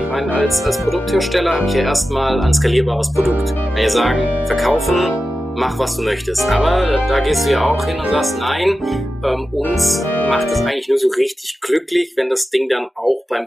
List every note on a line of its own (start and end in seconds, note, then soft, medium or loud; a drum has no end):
0.00 0.48 D#2 medium
0.00 0.25 G3 medium
0.00 0.25 D4 medium
0.00 0.25 F4 medium
0.00 0.25 A#4 medium
0.26 0.38 G3 medium
0.26 0.38 A#3 soft
0.26 0.40 A#3 medium
0.26 0.38 D4 soft
0.26 0.38 F4 medium
0.26 0.40 F4 medium
0.26 0.40 G4 medium
0.26 0.40 D#5 medium
0.42 0.82 A#3 medium
0.42 0.81 F4 medium
0.42 0.81 G4 medium
0.42 0.82 C5 medium
0.52 0.65 G2 medium
0.65 0.78 A#2 medium
0.79 1.57 A#1 medium
0.79 1.21 F4 medium
0.79 1.21 A#4 medium
0.83 1.21 G3 medium
0.83 1.22 D4 medium
1.07 1.19 G3 soft
1.07 1.19 A#3 soft
1.07 1.19 D4 soft
1.07 1.19 G4 medium
1.22 1.47 G3 medium
1.22 1.47 D4 medium
1.22 1.47 F4 medium
1.22 1.47 A#4 medium
1.50 1.87 G3 medium
1.50 1.87 D4 medium
1.50 1.87 F4 medium
1.50 1.87 B4 medium
1.61 1.99 G1 medium
1.61 1.86 G3 soft
1.61 1.86 B3 soft
1.61 1.86 D4 soft
1.61 1.86 F4 medium
2.01 2.39 F#1 medium
2.29 2.41 G3 medium
2.29 2.41 B3 medium
2.29 2.41 D4 medium
2.29 2.42 F4 medium
2.42 3.20 D2 medium
3.14 3.51 G3 medium
3.14 3.51 D4 medium
3.14 3.51 D#4 medium
3.14 3.50 A#4 medium
3.23 3.88 C2 medium
3.23 3.49 A#3 medium
3.23 3.49 D4 medium
3.23 3.49 D#4 medium
3.23 3.50 G4 medium
3.55 3.66 A#3 medium
3.55 3.66 D4 medium
3.55 3.66 G4 medium
3.55 3.66 D#5 medium
3.68 4.07 A#3 medium
3.68 4.07 D#4 medium
3.68 4.07 G4 medium
3.68 4.07 C5 medium
3.92 4.04 A#3 medium
3.92 4.05 D4 medium
3.92 4.05 D#4 medium
3.92 4.05 G4 medium
3.92 muted upright bass stroke soft
4.05 4.82 G1 medium
4.05 4.48 A#3 medium
4.05 4.47 D#4 medium
4.05 4.48 G4 medium
4.05 4.48 D5 medium
4.49 4.73 A#3 medium
4.49 4.74 D#4 medium
4.49 4.73 G4 medium
4.49 4.73 D5 medium
4.75 5.15 C#4 medium
4.75 5.15 G4 medium
4.75 5.15 A#4 medium
4.75 5.15 E5 loud
4.86 5.64 D#2 medium
4.86 6.01 A#3 medium
4.86 6.01 C#4 soft
4.86 6.01 E4 medium
4.86 6.02 G4 medium
5.68 6.45 A#1 medium
6.38 6.75 C4 medium
6.38 6.75 G4 medium
6.38 6.75 G#4 medium
6.38 6.75 D#5 medium
6.49 7.26 G#1 medium
6.80 6.92 D#4 medium
6.80 6.92 G#4 medium
6.80 6.92 C5 medium
6.80 6.92 G5 medium
6.94 7.30 D#4 medium
6.94 7.30 G#4 medium
6.94 7.30 C5 medium
6.94 7.30 G5 medium
7.30 7.94 D#2 medium
7.30 7.58 D4 medium
7.34 7.58 G4 medium
7.34 7.58 A#4 medium
7.34 7.58 F5 medium
7.61 7.73 C4 medium
7.61 7.72 G4 medium
7.61 7.73 G#4 medium
7.61 7.73 D#5 medium
7.74 7.98 C4 medium
7.74 7.98 G4 medium
7.74 7.98 G#4 medium
7.74 7.98 D#5 medium
7.98 8.11 D#2 medium
8.02 8.39 G#3 medium
8.02 8.39 D#4 medium
8.02 8.39 G4 medium
8.02 8.39 C5 medium
8.11 8.76 F2 medium
8.11 8.37 G#3 medium
8.11 8.37 C4 medium
8.11 8.37 D#4 medium
8.11 8.37 G4 medium
8.79 8.92 G#3 medium
8.79 8.92 C4 medium
8.79 8.92 D4 medium
8.79 8.93 G4 medium
8.79 muted upright bass stroke soft
8.92 9.70 A#1 medium
9.63 10.00 G3 medium
9.63 10.00 D4 medium
9.63 10.00 F4 medium
9.63 10.00 A#4 medium
9.74 10.38 D#2 medium
9.74 10.72 D3 medium
9.74 10.72 G3 medium
9.74 10.72 A#3 soft
9.74 10.72 F4 medium
10.03 10.41 A#3 medium
10.03 10.41 F4 medium
10.03 10.42 G4 medium
10.03 10.43 D#5 loud
10.42 10.72 A#3 medium
10.42 10.72 F4 medium
10.42 10.72 G4 medium
10.42 10.72 D5 loud
10.42 muted upright bass stroke soft
10.55 10.72 A#2 medium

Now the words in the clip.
Ich meine, als, als Produkthersteller habe ich ja erstmal ein skalierbares Produkt. Kann ja sagen, verkaufen, mach was du möchtest. Aber da gehst du ja auch hin und sagst, nein, ähm, uns macht es eigentlich nur so richtig glücklich, wenn das Ding dann auch beim